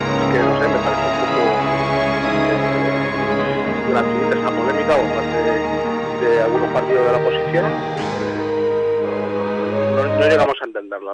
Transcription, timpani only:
5.83 5.91 D#3 soft
5.92 5.98 D#3 soft
6.00 6.06 D#3 soft
6.07 6.13 D#3 soft
6.14 6.21 D#3 medium
6.30 6.36 D#3 medium
6.37 6.44 D#3 medium
6.46 6.51 D#3 medium
6.52 6.58 D#3 medium
6.59 6.66 D#3 medium
6.67 6.73 D#3 medium
6.75 6.80 D#3 medium
6.89 6.96 D#3 medium
6.97 7.04 D#3 medium
7.06 7.12 D#3 medium
7.13 7.20 D#3 medium
7.21 7.27 D#3 medium
7.28 7.35 D#3 medium
7.36 7.44 D#3 medium
7.45 7.52 D#3 medium
7.53 7.60 D#3 loud
7.61 7.68 D#3 loud
7.69 7.76 D#3 loud
7.77 7.83 D#3 loud
7.84 7.91 D#3 loud
7.98 9.00 G#2 loud

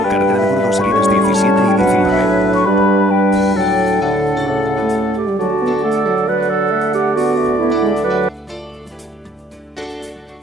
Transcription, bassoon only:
0.05 0.94 G2 medium
0.92 1.78 A2 soft
1.79 2.22 B2 medium
2.22 2.68 A2 soft
2.67 3.58 G2 soft
3.57 4.48 A2 soft
4.49 5.16 A2 soft
5.40 8.29 D3 soft

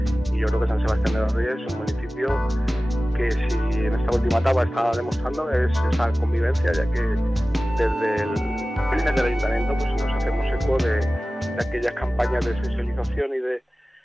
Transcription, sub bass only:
0.00 0.22 B1 loud
0.26 1.44 B1 loud
2.28 4.08 A1 loud
4.12 4.29 B1 medium
4.31 4.67 E2 medium
5.52 6.71 D2 loud
6.74 7.92 A1 loud
8.77 10.57 G1 loud
10.61 10.77 A1 medium
10.79 11.16 D2 medium
12.01 13.19 B1 loud

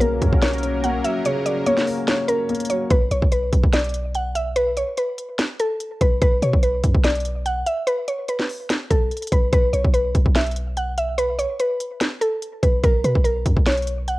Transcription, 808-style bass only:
0.00 0.20 B1 loud
0.22 0.32 F#2 loud
0.33 1.01 B1 loud
2.91 3.10 B1 loud
3.11 3.22 B1 loud
3.22 3.51 B1 loud
3.53 3.63 B1 loud
3.64 4.84 B1 loud
6.01 6.21 B1 loud
6.22 6.41 B1 loud
6.42 6.53 B2 loud
6.53 6.83 B1 loud
6.84 6.94 F#2 loud
6.95 7.64 B1 loud
8.91 9.10 B1 loud
9.32 9.52 B1 loud
9.53 9.73 B1 loud
9.73 9.84 B1 loud
9.84 10.14 B1 loud
10.15 10.25 B1 loud
10.26 11.46 B1 loud
12.63 12.83 B1 loud
12.84 13.04 B1 loud
13.04 13.15 B2 loud
13.15 13.45 B1 loud
13.46 13.56 F#2 loud
13.57 14.19 B1 loud

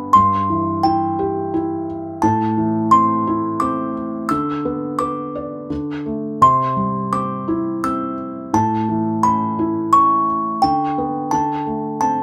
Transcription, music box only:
0.00 0.16 B5 medium
0.13 0.85 C6 medium
0.83 1.83 G5 medium
2.22 2.94 A5 medium
2.91 3.63 C6 medium
3.60 4.32 D6 medium
4.29 4.95 E6 medium
4.99 6.01 D6 medium
6.42 7.15 C6 medium
7.13 7.79 D6 medium
7.84 8.56 E6 medium
8.54 9.26 A5 medium
9.23 9.89 B5 medium
9.93 10.64 C#6 medium
10.62 11.34 G5 medium
11.31 12.00 A5 medium
12.01 12.23 A5 medium

